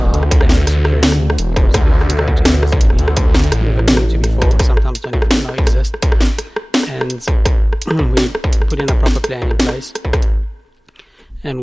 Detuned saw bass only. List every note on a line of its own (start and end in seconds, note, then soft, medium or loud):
0.00 0.12 D2 medium
0.13 0.65 D2 loud
0.67 1.37 D2 loud
1.38 1.73 E1 medium
1.74 2.44 D2 medium
2.45 2.97 D2 medium
2.99 3.51 D2 loud
3.52 4.58 A1 loud